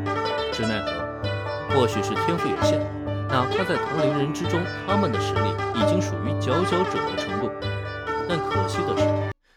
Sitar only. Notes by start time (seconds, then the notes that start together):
0.06 G4
0.15 A4
0.25 B4
0.38 A4
0.52 B4
0.63 E5
0.86 D5
1.24 B4
1.46 D5
1.70 A4
1.92 G4
2.16 A4
2.38 G4
2.56 E4
2.62 D4
3.07 D5
3.29 E4
3.40 G4
3.51 B4
3.75 A4
3.86 G4
3.98 D4
4.10 G4
4.44 B4
4.65 D5
4.89 A4
5.14 G4
5.36 A4
5.58 G4
5.74 E4
5.80 D4
6.01 D5
6.25 D5
6.51 E4
6.62 G4
6.71 A4
6.84 G4
6.95 A4
7.07 B4
7.17 D5
7.29 G4
7.62 B4
7.85 D5
8.07 A4
8.30 G4
8.51 A4
8.74 G4
8.97 D4
9.21 D5